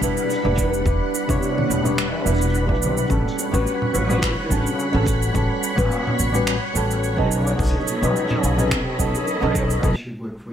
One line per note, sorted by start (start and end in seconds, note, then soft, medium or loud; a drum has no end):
0.00 0.14 E1 medium
0.00 7.27 G3 medium
0.00 0.41 G3 medium
0.00 0.41 B3 medium
0.00 3.07 D4 medium
0.00 0.41 D4 medium
0.00 0.42 E4 medium
0.00 0.42 B4 medium
0.00 3.07 F#5 medium
0.00 3.07 B5 medium
0.00 kick medium
0.00 cabasa medium
0.17 cabasa soft
0.30 cabasa soft
0.43 0.82 E1 medium
0.43 0.82 G3 medium
0.43 0.82 B3 medium
0.43 0.83 D4 medium
0.43 0.83 E4 medium
0.43 0.83 B4 loud
0.58 kick loud
0.58 cabasa medium
0.74 cabasa soft
0.84 0.98 E1 medium
0.84 1.25 G3 medium
0.84 1.25 B3 medium
0.84 1.25 D4 medium
0.84 1.26 E4 medium
0.84 1.26 B4 medium
0.84 kick loud
0.84 cabasa soft
1.15 cabasa medium
1.27 1.40 E1 medium
1.27 1.81 G3 medium
1.27 1.81 B3 medium
1.27 1.81 D4 medium
1.27 1.82 E4 medium
1.27 1.82 C#5 loud
1.27 kick loud
1.27 cabasa soft
1.43 cabasa soft
1.58 high conga medium
1.58 low conga medium
1.70 2.09 E1 medium
1.70 cabasa medium
1.83 2.05 G3 medium
1.83 2.06 B3 medium
1.83 2.06 D4 medium
1.83 2.06 E4 medium
1.83 2.07 C#5 medium
1.83 low conga medium
1.83 cabasa soft
1.98 finger snap medium
1.98 cabasa soft
2.24 2.70 E1 medium
2.24 2.65 G3 medium
2.24 2.27 B3 medium
2.24 2.65 D4 medium
2.24 2.66 E4 medium
2.24 2.66 B4 medium
2.24 cabasa medium
2.42 cabasa soft
2.55 cabasa soft
2.67 3.06 B1 medium
2.67 3.06 G3 medium
2.67 2.70 B3 medium
2.67 3.07 D4 medium
2.67 3.07 E4 medium
2.67 3.08 B4 loud
2.67 kick medium
2.82 high conga medium
2.82 cabasa medium
2.98 cabasa soft
3.08 3.23 A1 medium
3.08 3.49 G3 medium
3.08 3.49 B3 medium
3.08 3.50 C#4 medium
3.08 3.50 F#4 medium
3.08 3.51 A4 medium
3.08 9.96 C#5 medium
3.08 7.27 F#5 medium
3.08 7.27 B5 medium
3.08 kick loud
3.08 cabasa soft
3.39 cabasa medium
3.51 3.64 A1 medium
3.51 4.05 G3 medium
3.51 4.05 B3 medium
3.51 4.06 C#4 medium
3.51 4.06 F#4 medium
3.51 4.07 B4 loud
3.51 cabasa soft
3.67 cabasa soft
3.82 low conga medium
3.95 4.33 A1 medium
3.95 cabasa medium
4.07 4.29 G3 medium
4.07 4.29 B3 medium
4.07 4.30 C#4 medium
4.07 4.30 F#4 medium
4.07 4.31 B4 medium
4.07 low conga medium
4.07 cabasa soft
4.22 finger snap medium
4.22 kick medium
4.22 cabasa soft
4.49 4.63 A1 medium
4.49 4.89 G3 medium
4.49 4.90 B3 medium
4.49 4.90 C#4 medium
4.49 4.91 F#4 medium
4.49 4.91 A4 medium
4.49 kick medium
4.49 cabasa medium
4.67 cabasa soft
4.80 cabasa soft
4.91 5.31 A1 medium
4.91 4.94 G3 medium
4.91 5.31 B3 medium
4.91 5.31 C#4 medium
4.91 5.32 F#4 medium
4.91 5.32 A4 loud
5.07 kick loud
5.07 cabasa medium
5.22 cabasa soft
5.32 5.47 A1 medium
5.32 5.73 G3 medium
5.32 5.73 B3 medium
5.32 5.74 C#4 medium
5.32 5.74 F#4 medium
5.32 5.75 A4 medium
5.32 kick loud
5.32 cabasa soft
5.63 cabasa medium
5.75 5.88 A1 medium
5.75 6.29 G3 medium
5.75 6.30 B3 medium
5.75 6.30 C#4 medium
5.75 6.30 F#4 medium
5.75 6.31 B4 loud
5.75 kick loud
5.75 cabasa soft
5.91 cabasa soft
6.07 low conga medium
6.19 6.58 A1 medium
6.19 cabasa medium
6.32 6.54 G3 medium
6.32 6.54 B3 medium
6.32 6.55 C#4 medium
6.32 6.55 F#4 medium
6.32 6.55 B4 medium
6.32 low conga medium
6.32 cabasa soft
6.47 finger snap medium
6.47 cabasa soft
6.73 7.18 A1 medium
6.73 7.13 G3 medium
6.73 7.14 B3 medium
6.73 7.14 C#4 medium
6.73 7.15 F#4 medium
6.73 7.15 A4 medium
6.73 cabasa medium
6.91 cabasa soft
7.04 cabasa soft
7.16 7.55 B1 medium
7.16 7.55 F#3 medium
7.16 7.55 B3 medium
7.16 7.56 C#4 medium
7.16 7.56 D#4 medium
7.16 7.56 A4 loud
7.16 kick medium
7.31 9.96 A4 medium
7.31 9.96 D#5 medium
7.31 9.96 B5 medium
7.31 cabasa medium
7.47 cabasa soft
7.58 7.71 B1 medium
7.58 7.98 F#3 medium
7.58 7.98 B3 medium
7.58 7.99 C#4 medium
7.58 7.99 D#4 medium
7.58 7.99 A4 medium
7.58 kick loud
7.58 cabasa soft
7.88 cabasa medium
8.01 8.13 B1 medium
8.01 8.54 F#3 medium
8.01 8.55 B3 medium
8.01 8.55 C#4 medium
8.01 8.55 D#4 medium
8.01 8.55 B4 loud
8.01 cabasa soft
8.16 cabasa soft
8.31 low conga loud
8.43 8.82 B1 medium
8.43 cabasa medium
8.56 8.78 F#3 medium
8.56 8.78 B3 medium
8.56 8.79 C#4 medium
8.56 8.79 D#4 medium
8.56 8.79 B4 medium
8.56 low conga medium
8.56 cabasa soft
8.71 finger snap medium
8.71 kick medium
8.71 cabasa soft
8.97 9.11 B1 medium
8.97 9.38 F#3 medium
8.97 9.38 B3 medium
8.97 9.39 C#4 medium
8.97 9.39 D#4 medium
8.97 9.39 A4 medium
8.97 kick soft
8.97 cabasa medium
9.15 cabasa soft
9.28 cabasa soft
9.40 9.80 B1 medium
9.40 9.79 F#3 medium
9.40 9.79 B3 medium
9.40 9.80 C#4 medium
9.40 9.80 D#4 medium
9.40 9.81 A4 loud
9.55 kick medium
9.55 cabasa medium
9.70 cabasa soft
9.82 9.96 B1 medium
9.82 9.96 F#3 medium
9.82 9.96 B3 medium
9.82 9.96 C#4 medium
9.82 9.96 D#4 medium
9.82 9.96 A4 medium
9.82 kick loud
9.82 cabasa soft